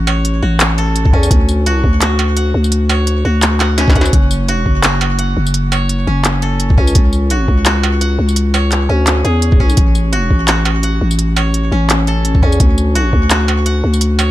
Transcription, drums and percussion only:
0.07 tambourine medium
0.07 struck metal medium
0.25 closed hi-hat medium
0.60 clap loud
0.60 closed hi-hat medium
0.78 closed hi-hat soft
0.96 closed hi-hat medium
1.05 kick loud
1.13 kick medium
1.23 tambourine medium
1.31 kick loud
1.31 closed hi-hat medium
1.49 tambourine medium
1.66 closed hi-hat medium
1.84 kick medium
2.01 clap loud
2.01 closed hi-hat medium
2.19 closed hi-hat soft
2.19 struck metal medium
2.37 closed hi-hat medium
2.64 tambourine medium
2.72 closed hi-hat medium
2.89 tambourine medium
2.89 struck metal medium
3.07 closed hi-hat medium
3.42 clap loud
3.42 closed hi-hat medium
3.60 clap medium
3.60 closed hi-hat soft
3.60 struck metal medium
3.78 snare medium
3.78 closed hi-hat medium
3.88 kick loud
3.88 snare medium
3.95 kick medium
3.95 closed hi-hat soft
4.01 snare medium
4.05 tambourine medium
4.13 kick loud
4.13 closed hi-hat medium
4.31 tambourine medium
4.48 closed hi-hat medium
4.66 kick medium
4.83 clap loud
4.83 closed hi-hat medium
5.01 closed hi-hat soft
5.01 struck metal medium
5.19 closed hi-hat medium
5.47 tambourine medium
5.54 closed hi-hat medium
5.72 tambourine medium
5.72 struck metal medium
5.89 closed hi-hat medium
6.25 clap loud
6.25 closed hi-hat medium
6.42 closed hi-hat soft
6.60 closed hi-hat medium
6.70 kick loud
6.78 kick medium
6.87 tambourine medium
6.95 kick loud
6.95 closed hi-hat medium
7.13 tambourine medium
7.30 closed hi-hat medium
7.48 kick medium
7.66 clap loud
7.66 closed hi-hat medium
7.83 closed hi-hat soft
7.83 struck metal medium
8.01 closed hi-hat medium
8.29 tambourine medium
8.36 closed hi-hat medium
8.54 tambourine medium
8.54 struck metal medium
8.72 clap medium
8.72 closed hi-hat medium
9.07 clap loud
9.07 closed hi-hat medium
9.25 closed hi-hat soft
9.42 closed hi-hat medium
9.52 kick loud
9.60 kick medium
9.70 tambourine medium
9.77 kick loud
9.77 closed hi-hat medium
9.95 tambourine medium
10.13 closed hi-hat medium
10.30 kick medium
10.48 clap loud
10.48 closed hi-hat medium
10.65 closed hi-hat soft
10.65 struck metal medium
10.83 closed hi-hat medium
11.11 tambourine medium
11.19 closed hi-hat medium
11.36 tambourine medium
11.36 struck metal medium
11.54 closed hi-hat medium
11.90 clap loud
11.90 closed hi-hat medium
12.07 closed hi-hat soft
12.25 closed hi-hat medium
12.35 kick loud
12.42 kick medium
12.52 tambourine medium
12.60 kick loud
12.60 closed hi-hat medium
12.78 tambourine medium
12.95 closed hi-hat medium
13.13 kick medium
13.30 clap loud
13.30 closed hi-hat medium
13.48 closed hi-hat soft
13.48 struck metal medium
13.66 closed hi-hat medium
13.94 tambourine medium
14.01 closed hi-hat medium
14.19 tambourine medium
14.19 struck metal medium

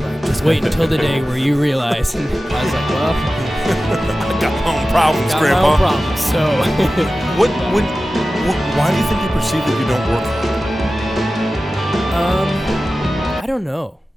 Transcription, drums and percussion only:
0.23 snare loud
0.23 open hi-hat soft
0.62 snare loud
0.62 open hi-hat soft
2.14 snare medium
2.33 snare loud
2.50 kick loud
2.50 crash loud
2.69 ride medium
2.88 snare loud
2.88 ride loud
3.07 kick medium
3.07 ride medium
3.27 kick loud
3.27 ride loud
3.46 ride medium
3.65 snare loud
3.65 ride loud
3.84 kick medium
3.84 ride medium
4.03 kick loud
4.03 ride medium
4.21 ride medium
4.40 snare loud
4.40 ride loud
4.58 kick medium
4.58 ride medium
4.77 kick loud
4.77 ride loud
4.96 ride medium
5.13 snare loud
5.13 ride loud
5.33 ride medium
5.51 kick loud
5.51 ride medium
5.71 ride medium
5.90 snare loud
5.90 ride loud
6.09 kick medium
6.09 ride medium
6.27 kick loud
6.27 ride loud
6.46 ride medium
6.65 snare loud
6.65 ride medium
6.83 kick medium
6.83 ride medium
7.02 kick loud
7.02 ride medium
7.21 ride medium
7.40 snare loud
7.40 ride loud
7.59 kick medium
7.59 ride medium
7.77 kick loud
7.77 ride loud
7.95 ride medium
8.14 snare loud
8.14 ride loud
8.34 snare medium
8.52 kick loud
8.52 splash medium
8.52 crash loud
8.72 ride medium
8.91 snare loud
8.91 ride loud
9.10 kick medium
9.10 ride medium
9.29 kick loud
9.29 ride loud
9.49 ride medium
9.68 snare loud
9.68 ride loud
9.86 kick medium
9.86 ride medium
10.05 kick loud
10.05 ride medium
10.24 ride medium
10.42 snare loud
10.42 ride loud
10.61 kick medium
10.61 ride medium
10.79 kick loud
10.79 ride loud
10.98 ride medium
11.16 snare loud
11.16 ride loud
11.35 ride medium
11.55 kick loud
11.55 ride loud
11.73 ride medium
11.93 snare loud
11.93 ride loud
12.11 kick medium
12.11 ride medium
12.30 kick loud
12.30 ride loud
12.49 ride medium
12.67 snare loud
12.67 ride loud
12.86 kick medium
12.86 ride medium
13.05 kick loud
13.05 ride medium
13.25 ride medium

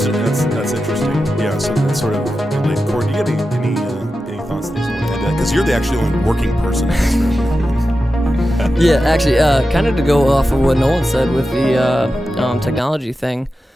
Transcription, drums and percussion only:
0.01 shaker medium
0.13 shaker soft
0.26 high conga medium
0.26 shaker medium
0.38 shaker soft
0.51 shaker medium
0.76 shaker medium
0.88 high conga medium
0.88 shaker medium
1.01 shaker medium
1.26 shaker medium
1.38 high conga medium
1.38 shaker medium
1.51 shaker medium
1.76 high conga medium
1.76 shaker medium
1.88 shaker medium
2.01 shaker medium
2.13 shaker soft
2.26 high conga medium
2.26 shaker medium
2.38 shaker soft
2.51 shaker medium
2.76 shaker medium
2.89 high conga medium
2.89 shaker medium
3.01 shaker medium
3.26 shaker medium
3.39 shaker soft
3.51 shaker medium
3.76 shaker medium
3.89 shaker medium

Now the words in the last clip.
that's that's interesting. Yeah, so it's sort of delayed. Cord, do you got any any uh, any thoughts, things you want to add to that? Because you're the actually only working person in this room. yeah, actually, uh, kind of to go off of what Nolan said with the uh, um, technology thing.